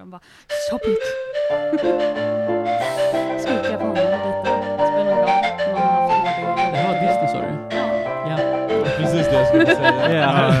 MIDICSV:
0, 0, Header, 1, 4, 480
1, 0, Start_track
1, 0, Key_signature, -1, "minor"
1, 0, Tempo, 653595
1, 131, Time_signature, 2, 2, 24, 8
1, 7434, End_track
2, 0, Start_track
2, 0, Title_t, "Charango"
2, 0, Program_c, 0, 24
2, 1096, Note_on_c, 0, 69, 70
2, 1098, Note_on_c, 0, 74, 73
2, 1103, Note_on_c, 0, 77, 83
2, 1329, Note_off_c, 0, 69, 0
2, 1336, Note_off_c, 0, 74, 0
2, 1337, Note_on_c, 0, 69, 50
2, 1340, Note_off_c, 0, 77, 0
2, 1344, Note_on_c, 0, 74, 50
2, 1348, Note_on_c, 0, 77, 50
2, 1448, Note_off_c, 0, 77, 0
2, 1454, Note_off_c, 0, 74, 0
2, 1456, Note_on_c, 0, 77, 43
2, 1457, Note_off_c, 0, 69, 0
2, 1463, Note_on_c, 0, 74, 33
2, 1567, Note_off_c, 0, 74, 0
2, 1572, Note_on_c, 0, 69, 47
2, 1573, Note_off_c, 0, 77, 0
2, 1576, Note_on_c, 0, 74, 52
2, 1582, Note_on_c, 0, 77, 59
2, 1808, Note_off_c, 0, 69, 0
2, 1814, Note_off_c, 0, 74, 0
2, 1817, Note_on_c, 0, 69, 49
2, 1820, Note_off_c, 0, 77, 0
2, 1823, Note_on_c, 0, 74, 54
2, 1829, Note_on_c, 0, 77, 57
2, 1926, Note_off_c, 0, 77, 0
2, 1935, Note_on_c, 0, 77, 43
2, 1937, Note_off_c, 0, 69, 0
2, 1940, Note_off_c, 0, 74, 0
2, 1950, Note_on_c, 0, 74, 35
2, 2054, Note_off_c, 0, 77, 0
2, 2057, Note_on_c, 0, 76, 66
2, 2059, Note_on_c, 0, 67, 66
2, 2061, Note_off_c, 0, 74, 0
2, 2061, Note_on_c, 0, 64, 69
2, 2064, Note_on_c, 0, 72, 76
2, 2064, Note_on_c, 0, 79, 68
2, 2283, Note_off_c, 0, 76, 0
2, 2288, Note_off_c, 0, 64, 0
2, 2292, Note_on_c, 0, 76, 48
2, 2293, Note_off_c, 0, 72, 0
2, 2293, Note_off_c, 0, 79, 0
2, 2297, Note_on_c, 0, 64, 51
2, 2300, Note_off_c, 0, 67, 0
2, 2302, Note_on_c, 0, 72, 57
2, 2302, Note_on_c, 0, 79, 52
2, 2409, Note_off_c, 0, 79, 0
2, 2415, Note_off_c, 0, 72, 0
2, 2416, Note_off_c, 0, 76, 0
2, 2417, Note_off_c, 0, 64, 0
2, 2418, Note_on_c, 0, 79, 48
2, 2423, Note_on_c, 0, 72, 38
2, 2426, Note_on_c, 0, 64, 39
2, 2537, Note_off_c, 0, 64, 0
2, 2538, Note_on_c, 0, 76, 49
2, 2539, Note_off_c, 0, 72, 0
2, 2539, Note_off_c, 0, 79, 0
2, 2546, Note_on_c, 0, 64, 56
2, 2548, Note_on_c, 0, 72, 57
2, 2551, Note_on_c, 0, 79, 55
2, 2775, Note_off_c, 0, 76, 0
2, 2778, Note_off_c, 0, 64, 0
2, 2780, Note_off_c, 0, 72, 0
2, 2783, Note_off_c, 0, 79, 0
2, 2784, Note_on_c, 0, 76, 53
2, 2787, Note_on_c, 0, 64, 58
2, 2789, Note_on_c, 0, 72, 57
2, 2792, Note_on_c, 0, 79, 53
2, 2899, Note_off_c, 0, 79, 0
2, 2902, Note_off_c, 0, 76, 0
2, 2904, Note_off_c, 0, 64, 0
2, 2905, Note_off_c, 0, 72, 0
2, 2908, Note_on_c, 0, 79, 45
2, 2914, Note_on_c, 0, 72, 36
2, 2919, Note_on_c, 0, 64, 36
2, 3017, Note_off_c, 0, 79, 0
2, 3024, Note_on_c, 0, 67, 68
2, 3026, Note_off_c, 0, 64, 0
2, 3026, Note_on_c, 0, 79, 71
2, 3027, Note_off_c, 0, 72, 0
2, 3029, Note_on_c, 0, 70, 69
2, 3030, Note_on_c, 0, 74, 66
2, 3035, Note_on_c, 0, 82, 75
2, 3261, Note_off_c, 0, 79, 0
2, 3263, Note_off_c, 0, 67, 0
2, 3266, Note_off_c, 0, 70, 0
2, 3266, Note_off_c, 0, 74, 0
2, 3269, Note_off_c, 0, 82, 0
2, 3269, Note_on_c, 0, 79, 46
2, 3274, Note_on_c, 0, 70, 47
2, 3275, Note_on_c, 0, 74, 53
2, 3279, Note_on_c, 0, 82, 52
2, 3378, Note_off_c, 0, 82, 0
2, 3385, Note_off_c, 0, 74, 0
2, 3386, Note_off_c, 0, 79, 0
2, 3387, Note_on_c, 0, 82, 41
2, 3388, Note_off_c, 0, 70, 0
2, 3394, Note_on_c, 0, 74, 44
2, 3396, Note_on_c, 0, 70, 35
2, 3503, Note_off_c, 0, 70, 0
2, 3505, Note_off_c, 0, 74, 0
2, 3505, Note_off_c, 0, 82, 0
2, 3506, Note_on_c, 0, 79, 52
2, 3512, Note_on_c, 0, 70, 52
2, 3514, Note_on_c, 0, 74, 60
2, 3519, Note_on_c, 0, 82, 62
2, 3740, Note_off_c, 0, 79, 0
2, 3745, Note_off_c, 0, 70, 0
2, 3749, Note_off_c, 0, 74, 0
2, 3749, Note_on_c, 0, 79, 59
2, 3751, Note_off_c, 0, 82, 0
2, 3754, Note_on_c, 0, 70, 51
2, 3758, Note_on_c, 0, 74, 54
2, 3760, Note_on_c, 0, 82, 54
2, 3862, Note_off_c, 0, 82, 0
2, 3866, Note_off_c, 0, 79, 0
2, 3868, Note_off_c, 0, 74, 0
2, 3869, Note_off_c, 0, 70, 0
2, 3871, Note_on_c, 0, 82, 46
2, 3876, Note_on_c, 0, 74, 35
2, 3879, Note_on_c, 0, 70, 39
2, 3987, Note_off_c, 0, 82, 0
2, 3990, Note_off_c, 0, 70, 0
2, 3990, Note_off_c, 0, 74, 0
2, 3993, Note_on_c, 0, 69, 59
2, 3999, Note_on_c, 0, 72, 72
2, 4000, Note_on_c, 0, 77, 72
2, 4220, Note_off_c, 0, 69, 0
2, 4227, Note_off_c, 0, 72, 0
2, 4229, Note_on_c, 0, 69, 47
2, 4232, Note_off_c, 0, 77, 0
2, 4236, Note_on_c, 0, 72, 46
2, 4241, Note_on_c, 0, 77, 47
2, 4339, Note_off_c, 0, 77, 0
2, 4345, Note_off_c, 0, 72, 0
2, 4346, Note_off_c, 0, 69, 0
2, 4348, Note_on_c, 0, 77, 45
2, 4360, Note_on_c, 0, 72, 36
2, 4466, Note_off_c, 0, 77, 0
2, 4470, Note_off_c, 0, 72, 0
2, 4474, Note_on_c, 0, 69, 50
2, 4479, Note_on_c, 0, 72, 48
2, 4485, Note_on_c, 0, 77, 61
2, 4699, Note_off_c, 0, 69, 0
2, 4705, Note_off_c, 0, 72, 0
2, 4708, Note_on_c, 0, 69, 48
2, 4711, Note_off_c, 0, 77, 0
2, 4714, Note_on_c, 0, 72, 51
2, 4720, Note_on_c, 0, 77, 59
2, 4818, Note_off_c, 0, 77, 0
2, 4824, Note_off_c, 0, 72, 0
2, 4826, Note_off_c, 0, 69, 0
2, 4827, Note_on_c, 0, 77, 40
2, 4837, Note_on_c, 0, 72, 35
2, 4945, Note_off_c, 0, 77, 0
2, 4950, Note_off_c, 0, 72, 0
2, 4955, Note_on_c, 0, 69, 64
2, 4958, Note_on_c, 0, 74, 66
2, 4960, Note_on_c, 0, 77, 73
2, 5181, Note_off_c, 0, 69, 0
2, 5186, Note_off_c, 0, 74, 0
2, 5189, Note_on_c, 0, 69, 52
2, 5191, Note_off_c, 0, 77, 0
2, 5195, Note_on_c, 0, 74, 51
2, 5202, Note_on_c, 0, 77, 50
2, 5302, Note_off_c, 0, 77, 0
2, 5306, Note_off_c, 0, 69, 0
2, 5309, Note_off_c, 0, 74, 0
2, 5310, Note_on_c, 0, 77, 41
2, 5322, Note_on_c, 0, 74, 37
2, 5426, Note_off_c, 0, 77, 0
2, 5427, Note_off_c, 0, 74, 0
2, 5433, Note_on_c, 0, 69, 52
2, 5436, Note_on_c, 0, 74, 55
2, 5443, Note_on_c, 0, 77, 56
2, 5667, Note_off_c, 0, 69, 0
2, 5669, Note_off_c, 0, 74, 0
2, 5672, Note_off_c, 0, 77, 0
2, 5677, Note_on_c, 0, 69, 48
2, 5680, Note_on_c, 0, 74, 53
2, 5684, Note_on_c, 0, 77, 54
2, 5783, Note_off_c, 0, 77, 0
2, 5789, Note_off_c, 0, 69, 0
2, 5791, Note_off_c, 0, 74, 0
2, 5792, Note_on_c, 0, 77, 46
2, 5800, Note_on_c, 0, 74, 39
2, 5906, Note_off_c, 0, 77, 0
2, 5910, Note_off_c, 0, 74, 0
2, 5912, Note_on_c, 0, 67, 66
2, 5917, Note_on_c, 0, 64, 78
2, 5917, Note_on_c, 0, 76, 73
2, 5920, Note_on_c, 0, 72, 81
2, 5921, Note_on_c, 0, 79, 69
2, 6137, Note_off_c, 0, 76, 0
2, 6141, Note_off_c, 0, 64, 0
2, 6145, Note_off_c, 0, 67, 0
2, 6146, Note_on_c, 0, 76, 51
2, 6148, Note_off_c, 0, 72, 0
2, 6148, Note_off_c, 0, 79, 0
2, 6150, Note_on_c, 0, 64, 50
2, 6156, Note_on_c, 0, 72, 50
2, 6157, Note_on_c, 0, 79, 52
2, 6255, Note_off_c, 0, 79, 0
2, 6262, Note_off_c, 0, 72, 0
2, 6262, Note_off_c, 0, 76, 0
2, 6264, Note_off_c, 0, 64, 0
2, 6264, Note_on_c, 0, 79, 49
2, 6271, Note_on_c, 0, 72, 40
2, 6272, Note_on_c, 0, 64, 34
2, 6379, Note_off_c, 0, 64, 0
2, 6381, Note_off_c, 0, 79, 0
2, 6383, Note_on_c, 0, 76, 55
2, 6384, Note_off_c, 0, 72, 0
2, 6387, Note_on_c, 0, 64, 53
2, 6392, Note_on_c, 0, 72, 47
2, 6395, Note_on_c, 0, 79, 57
2, 6616, Note_off_c, 0, 76, 0
2, 6621, Note_off_c, 0, 64, 0
2, 6624, Note_off_c, 0, 72, 0
2, 6625, Note_off_c, 0, 79, 0
2, 6625, Note_on_c, 0, 76, 58
2, 6632, Note_on_c, 0, 64, 55
2, 6633, Note_on_c, 0, 72, 55
2, 6634, Note_on_c, 0, 79, 55
2, 6740, Note_off_c, 0, 76, 0
2, 6742, Note_off_c, 0, 79, 0
2, 6744, Note_off_c, 0, 64, 0
2, 6744, Note_off_c, 0, 72, 0
2, 6750, Note_on_c, 0, 79, 46
2, 6756, Note_on_c, 0, 72, 40
2, 6759, Note_on_c, 0, 64, 38
2, 6855, Note_off_c, 0, 79, 0
2, 6860, Note_off_c, 0, 64, 0
2, 6860, Note_on_c, 0, 67, 64
2, 6863, Note_on_c, 0, 70, 68
2, 6864, Note_on_c, 0, 79, 68
2, 6865, Note_off_c, 0, 72, 0
2, 6868, Note_on_c, 0, 74, 74
2, 6869, Note_on_c, 0, 82, 67
2, 7084, Note_off_c, 0, 79, 0
2, 7090, Note_off_c, 0, 70, 0
2, 7092, Note_off_c, 0, 74, 0
2, 7093, Note_on_c, 0, 79, 53
2, 7096, Note_off_c, 0, 67, 0
2, 7096, Note_off_c, 0, 82, 0
2, 7099, Note_on_c, 0, 70, 48
2, 7100, Note_on_c, 0, 74, 57
2, 7105, Note_on_c, 0, 82, 53
2, 7209, Note_off_c, 0, 82, 0
2, 7212, Note_off_c, 0, 79, 0
2, 7215, Note_off_c, 0, 70, 0
2, 7216, Note_off_c, 0, 74, 0
2, 7218, Note_on_c, 0, 82, 47
2, 7224, Note_on_c, 0, 70, 35
2, 7225, Note_on_c, 0, 74, 40
2, 7325, Note_off_c, 0, 70, 0
2, 7327, Note_off_c, 0, 74, 0
2, 7331, Note_on_c, 0, 79, 57
2, 7332, Note_off_c, 0, 82, 0
2, 7334, Note_on_c, 0, 70, 50
2, 7336, Note_on_c, 0, 74, 53
2, 7341, Note_on_c, 0, 82, 51
2, 7434, Note_off_c, 0, 70, 0
2, 7434, Note_off_c, 0, 74, 0
2, 7434, Note_off_c, 0, 79, 0
2, 7434, Note_off_c, 0, 82, 0
2, 7434, End_track
3, 0, Start_track
3, 0, Title_t, "Pan flute"
3, 0, Program_c, 1, 75
3, 367, Note_on_c, 1, 74, 61
3, 593, Note_off_c, 1, 74, 0
3, 605, Note_on_c, 1, 69, 66
3, 732, Note_on_c, 1, 72, 70
3, 743, Note_off_c, 1, 69, 0
3, 982, Note_on_c, 1, 74, 85
3, 993, Note_off_c, 1, 72, 0
3, 1298, Note_off_c, 1, 74, 0
3, 1303, Note_on_c, 1, 74, 54
3, 1345, Note_on_c, 1, 72, 65
3, 1356, Note_off_c, 1, 74, 0
3, 1456, Note_off_c, 1, 72, 0
3, 1461, Note_on_c, 1, 74, 66
3, 1571, Note_off_c, 1, 74, 0
3, 1580, Note_on_c, 1, 74, 69
3, 1914, Note_off_c, 1, 74, 0
3, 1947, Note_on_c, 1, 77, 79
3, 2066, Note_on_c, 1, 76, 80
3, 2077, Note_off_c, 1, 77, 0
3, 2179, Note_off_c, 1, 76, 0
3, 2183, Note_on_c, 1, 74, 77
3, 2293, Note_off_c, 1, 74, 0
3, 2302, Note_on_c, 1, 76, 73
3, 2538, Note_on_c, 1, 72, 75
3, 2549, Note_off_c, 1, 76, 0
3, 2659, Note_off_c, 1, 72, 0
3, 2666, Note_on_c, 1, 72, 72
3, 2720, Note_off_c, 1, 72, 0
3, 2906, Note_on_c, 1, 74, 86
3, 3239, Note_off_c, 1, 74, 0
3, 3264, Note_on_c, 1, 72, 76
3, 3387, Note_on_c, 1, 74, 69
3, 3398, Note_off_c, 1, 72, 0
3, 3505, Note_off_c, 1, 74, 0
3, 3510, Note_on_c, 1, 74, 85
3, 3865, Note_on_c, 1, 79, 90
3, 3876, Note_off_c, 1, 74, 0
3, 3981, Note_off_c, 1, 79, 0
3, 3985, Note_on_c, 1, 77, 88
3, 4029, Note_off_c, 1, 77, 0
3, 4100, Note_on_c, 1, 74, 76
3, 4214, Note_off_c, 1, 74, 0
3, 4225, Note_on_c, 1, 79, 78
3, 4468, Note_on_c, 1, 81, 88
3, 4479, Note_off_c, 1, 79, 0
3, 4589, Note_on_c, 1, 77, 85
3, 4600, Note_off_c, 1, 81, 0
3, 4816, Note_off_c, 1, 77, 0
3, 4821, Note_on_c, 1, 79, 87
3, 4933, Note_off_c, 1, 79, 0
3, 4948, Note_on_c, 1, 77, 98
3, 5430, Note_off_c, 1, 77, 0
3, 5661, Note_on_c, 1, 76, 84
3, 6110, Note_off_c, 1, 76, 0
3, 6143, Note_on_c, 1, 74, 67
3, 6363, Note_off_c, 1, 74, 0
3, 6376, Note_on_c, 1, 69, 70
3, 6495, Note_on_c, 1, 72, 82
3, 6506, Note_off_c, 1, 69, 0
3, 6733, Note_on_c, 1, 74, 85
3, 6744, Note_off_c, 1, 72, 0
3, 7085, Note_off_c, 1, 74, 0
3, 7089, Note_on_c, 1, 72, 73
3, 7213, Note_on_c, 1, 74, 64
3, 7224, Note_off_c, 1, 72, 0
3, 7324, Note_off_c, 1, 74, 0
3, 7329, Note_on_c, 1, 74, 76
3, 7434, Note_off_c, 1, 74, 0
3, 7434, End_track
4, 0, Start_track
4, 0, Title_t, "Nylon-string guitar"
4, 0, Program_c, 2, 24
4, 1099, Note_on_c, 2, 50, 51
4, 1333, Note_on_c, 2, 57, 45
4, 1340, Note_on_c, 2, 65, 49
4, 1341, Note_on_c, 2, 62, 41
4, 1564, Note_off_c, 2, 50, 0
4, 1578, Note_on_c, 2, 45, 64
4, 1719, Note_off_c, 2, 57, 0
4, 1723, Note_off_c, 2, 65, 0
4, 1724, Note_off_c, 2, 62, 0
4, 1812, Note_on_c, 2, 57, 42
4, 1814, Note_on_c, 2, 62, 42
4, 1820, Note_on_c, 2, 65, 47
4, 2007, Note_off_c, 2, 57, 0
4, 2008, Note_off_c, 2, 62, 0
4, 2012, Note_off_c, 2, 65, 0
4, 2044, Note_off_c, 2, 45, 0
4, 2051, Note_on_c, 2, 48, 60
4, 2289, Note_on_c, 2, 55, 48
4, 2294, Note_on_c, 2, 60, 43
4, 2296, Note_on_c, 2, 64, 46
4, 2521, Note_off_c, 2, 48, 0
4, 2538, Note_on_c, 2, 43, 69
4, 2679, Note_off_c, 2, 55, 0
4, 2680, Note_off_c, 2, 60, 0
4, 2683, Note_off_c, 2, 64, 0
4, 2780, Note_on_c, 2, 55, 42
4, 2783, Note_on_c, 2, 60, 42
4, 2788, Note_on_c, 2, 64, 49
4, 2973, Note_off_c, 2, 60, 0
4, 2974, Note_off_c, 2, 55, 0
4, 2978, Note_off_c, 2, 64, 0
4, 3006, Note_off_c, 2, 43, 0
4, 3022, Note_on_c, 2, 43, 58
4, 3265, Note_on_c, 2, 55, 47
4, 3270, Note_on_c, 2, 58, 40
4, 3274, Note_on_c, 2, 62, 50
4, 3488, Note_off_c, 2, 43, 0
4, 3511, Note_on_c, 2, 50, 63
4, 3649, Note_off_c, 2, 55, 0
4, 3652, Note_off_c, 2, 58, 0
4, 3654, Note_off_c, 2, 62, 0
4, 3752, Note_on_c, 2, 55, 45
4, 3758, Note_on_c, 2, 58, 45
4, 3762, Note_on_c, 2, 62, 48
4, 3941, Note_off_c, 2, 55, 0
4, 3945, Note_off_c, 2, 58, 0
4, 3947, Note_off_c, 2, 62, 0
4, 3973, Note_off_c, 2, 50, 0
4, 4000, Note_on_c, 2, 41, 56
4, 4236, Note_on_c, 2, 53, 42
4, 4240, Note_on_c, 2, 57, 43
4, 4241, Note_on_c, 2, 60, 49
4, 4458, Note_off_c, 2, 41, 0
4, 4482, Note_on_c, 2, 48, 60
4, 4616, Note_off_c, 2, 53, 0
4, 4617, Note_off_c, 2, 57, 0
4, 4618, Note_off_c, 2, 60, 0
4, 4712, Note_on_c, 2, 53, 46
4, 4716, Note_on_c, 2, 57, 40
4, 4719, Note_on_c, 2, 60, 44
4, 4901, Note_off_c, 2, 53, 0
4, 4904, Note_off_c, 2, 57, 0
4, 4904, Note_off_c, 2, 60, 0
4, 4939, Note_off_c, 2, 48, 0
4, 4958, Note_on_c, 2, 50, 57
4, 5189, Note_on_c, 2, 57, 43
4, 5191, Note_on_c, 2, 62, 42
4, 5196, Note_on_c, 2, 65, 48
4, 5416, Note_off_c, 2, 50, 0
4, 5435, Note_on_c, 2, 45, 61
4, 5570, Note_off_c, 2, 57, 0
4, 5572, Note_off_c, 2, 62, 0
4, 5573, Note_off_c, 2, 65, 0
4, 5666, Note_on_c, 2, 57, 47
4, 5670, Note_on_c, 2, 62, 39
4, 5674, Note_on_c, 2, 65, 52
4, 5856, Note_off_c, 2, 57, 0
4, 5859, Note_off_c, 2, 62, 0
4, 5860, Note_off_c, 2, 65, 0
4, 5893, Note_off_c, 2, 45, 0
4, 5905, Note_on_c, 2, 48, 57
4, 6140, Note_on_c, 2, 55, 43
4, 6145, Note_on_c, 2, 60, 38
4, 6149, Note_on_c, 2, 64, 48
4, 6366, Note_off_c, 2, 48, 0
4, 6385, Note_on_c, 2, 43, 61
4, 6522, Note_off_c, 2, 55, 0
4, 6525, Note_off_c, 2, 60, 0
4, 6527, Note_off_c, 2, 64, 0
4, 6618, Note_on_c, 2, 55, 47
4, 6623, Note_on_c, 2, 60, 42
4, 6625, Note_on_c, 2, 64, 51
4, 6808, Note_off_c, 2, 55, 0
4, 6812, Note_off_c, 2, 60, 0
4, 6812, Note_off_c, 2, 64, 0
4, 6842, Note_off_c, 2, 43, 0
4, 6851, Note_on_c, 2, 43, 63
4, 7086, Note_on_c, 2, 55, 42
4, 7089, Note_on_c, 2, 58, 46
4, 7092, Note_on_c, 2, 62, 50
4, 7315, Note_off_c, 2, 43, 0
4, 7323, Note_on_c, 2, 50, 67
4, 7434, Note_off_c, 2, 50, 0
4, 7434, Note_off_c, 2, 55, 0
4, 7434, Note_off_c, 2, 58, 0
4, 7434, Note_off_c, 2, 62, 0
4, 7434, End_track
0, 0, End_of_file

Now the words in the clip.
Och bara stop it! Skrika på honom lite, så blir man glad när man har haft dålig Det jobbintervju. här var Disney sa du? Ja, Ja. Det var precis det jag skulle säga. Ja.